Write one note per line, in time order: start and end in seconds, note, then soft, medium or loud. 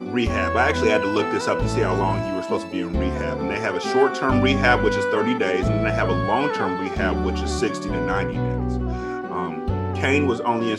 0.00 0.25 B4 medium
0.00 0.24 F#5 medium
0.00 0.24 D6 medium
0.06 0.28 B3 soft
0.06 0.27 D4 medium
0.06 0.27 F#4 medium
0.26 0.84 E2 loud
0.26 0.73 E3 medium
0.26 0.72 B3 medium
0.26 0.75 E4 medium
0.26 0.72 G4 medium
0.26 1.58 B4 medium
0.26 0.74 C#5 loud
0.26 1.59 G5 medium
0.26 1.56 E6 medium
0.73 1.16 E3 medium
0.73 1.16 B3 medium
0.73 1.17 E4 medium
0.73 1.17 G4 medium
0.73 1.16 B4 loud
1.17 1.61 E3 medium
1.17 1.61 B3 medium
1.17 1.61 E4 medium
1.17 1.61 G4 medium
1.17 1.42 A4 loud
1.40 1.62 B4 medium
1.57 2.18 A1 loud
1.57 2.92 C#5 medium
1.57 2.92 A5 medium
1.57 2.91 E6 medium
1.61 2.05 A2 medium
1.61 2.06 E3 medium
1.61 2.04 A3 medium
1.61 2.05 C#4 medium
1.61 2.05 E4 medium
1.61 1.87 A4 medium
1.61 2.06 A4 medium
1.85 2.06 F#4 medium
2.04 2.47 A3 medium
2.04 2.47 C#4 medium
2.04 2.48 E4 medium
2.04 2.70 E4 medium
2.04 2.49 A4 medium
2.48 2.72 A3 medium
2.48 2.71 C#4 medium
2.48 2.71 E4 medium
2.48 2.70 A4 medium
2.71 2.92 A3 soft
2.71 2.94 C#4 soft
2.71 2.94 E4 soft
2.71 2.93 A4 soft
2.92 3.52 D2 loud
2.92 3.43 D3 medium
2.92 3.38 A3 medium
2.92 3.38 C4 medium
2.92 3.39 F#4 loud
2.92 3.40 A4 medium
2.92 3.17 C5 medium
2.92 4.27 C5 medium
2.92 4.27 F#5 medium
2.92 5.59 D6 medium
3.16 3.37 B4 medium
3.37 3.82 A3 medium
3.37 3.83 C4 medium
3.37 3.84 F#4 medium
3.37 3.85 A4 medium
3.83 4.07 A3 medium
3.83 4.07 C4 medium
3.83 4.08 F#4 medium
3.83 4.09 G4 loud
3.83 4.07 A4 medium
4.07 4.30 C4 soft
4.07 4.29 F#4 medium
4.07 4.30 F#4 soft
4.07 4.30 A4 soft
4.27 4.87 G1 loud
4.27 4.74 G2 medium
4.27 4.74 D3 medium
4.27 4.74 G3 medium
4.27 4.74 B3 medium
4.27 5.61 B4 medium
4.27 4.53 D5 medium
4.27 6.94 G5 medium
4.31 4.75 D4 medium
4.31 4.75 G4 loud
4.52 4.74 C#5 medium
4.72 5.19 G3 soft
4.72 5.19 B3 medium
4.72 5.20 D4 medium
4.72 5.20 G4 medium
4.72 5.17 B4 loud
5.16 5.39 A4 loud
5.20 5.42 G3 medium
5.20 5.43 B3 medium
5.20 5.42 D4 medium
5.20 5.42 G4 medium
5.40 5.64 B3 soft
5.40 5.64 D4 soft
5.40 5.63 G4 medium
5.40 5.64 G4 soft
5.44 5.63 G3 soft
5.62 6.21 A1 loud
5.62 6.09 A2 medium
5.62 6.09 E3 loud
5.62 6.08 G3 medium
5.62 6.09 A3 medium
5.62 6.09 C#4 medium
5.62 8.29 A4 medium
5.62 6.10 A4 medium
5.62 6.08 E5 medium
5.62 6.96 C#6 medium
6.06 6.53 G3 medium
6.06 6.53 A3 medium
6.06 6.41 C#5 loud
6.10 6.54 C#4 medium
6.10 6.54 A4 medium
6.40 6.52 B4 loud
6.50 6.62 A4 loud
6.54 6.77 G3 medium
6.54 6.77 A3 medium
6.54 6.77 C#4 medium
6.54 6.76 A4 medium
6.61 6.67 G4 medium
6.65 6.87 A4 medium
6.77 6.99 G3 soft
6.77 6.98 A3 soft
6.77 6.99 C#4 soft
6.77 6.98 A4 soft
6.86 6.96 G4 medium
6.96 7.55 D2 loud
6.96 8.33 D3 medium
6.96 7.44 F#3 medium
6.96 7.43 A3 medium
6.96 7.09 F#4 medium
6.96 7.46 F#4 medium
6.96 8.31 F#5 medium
6.96 8.31 D6 medium
7.00 7.45 D4 medium
7.07 7.18 G4 medium
7.16 7.26 F#4 medium
7.25 7.35 G4 medium
7.34 7.43 F#4 medium
7.42 7.87 F#3 medium
7.42 7.87 A3 medium
7.42 7.88 D4 medium
7.42 7.52 G4 medium
7.46 7.88 F#4 medium
7.50 7.60 F#4 medium
7.59 7.65 G4 medium
7.64 7.66 F#4 medium
7.64 7.80 C#5 medium
7.80 7.92 C#5 medium
7.87 8.08 A1 medium
7.87 8.34 F#3 medium
7.87 8.33 A3 medium
7.87 8.33 D4 medium
7.87 8.34 F#4 medium
7.87 8.33 B4 medium
8.11 8.31 B1 medium
8.32 8.91 B1 loud
8.32 8.78 B2 medium
8.32 8.77 F#3 medium
8.32 8.79 B3 medium
8.32 8.78 D4 medium
8.32 8.79 F#4 medium
8.32 10.77 B4 medium
8.32 8.61 B4 medium
8.32 10.77 F#5 medium
8.59 8.79 G4 medium
8.79 9.01 F#3 soft
8.79 9.02 B3 soft
8.79 9.02 D4 medium
8.79 8.88 F#4 medium
8.79 9.01 F#4 medium
8.87 8.94 E4 medium
8.92 9.22 F#4 medium
9.02 9.23 B3 soft
9.02 9.23 D4 soft
9.02 9.23 F#4 soft
9.22 9.46 F#3 medium
9.22 9.47 B3 medium
9.22 9.47 D4 medium
9.22 9.30 F#4 medium
9.22 9.46 F#4 medium
9.29 9.37 G4 medium
9.35 9.47 F#4 medium
9.47 9.67 B3 soft
9.47 9.68 D4 soft
9.47 9.69 F#4 soft
9.47 9.71 G4 medium
9.68 10.26 F#2 loud
9.68 10.13 B2 medium
9.68 10.12 F#3 medium
9.68 10.14 B3 medium
9.68 10.14 D4 medium
9.68 10.13 F#4 medium
9.68 9.95 A4 medium
9.94 10.14 G4 medium
10.13 10.36 F#3 medium
10.13 10.37 B3 medium
10.13 10.37 D4 medium
10.13 10.38 F#4 medium
10.13 10.36 F#4 medium
10.37 10.59 B3 soft
10.37 10.58 D4 soft
10.37 10.58 F#4 soft
10.37 10.60 D5 medium
10.59 10.77 F#3 medium
10.59 10.77 B3 medium
10.59 10.77 D4 medium
10.59 10.77 F#4 medium
10.59 10.77 C#5 loud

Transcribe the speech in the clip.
rehab. I actually had to look this up to see how long you were supposed to be in rehab. And they have a short term rehab, which is 30 days, and then they have a long term rehab, which is 60 to 90 days. Um, Kane was only in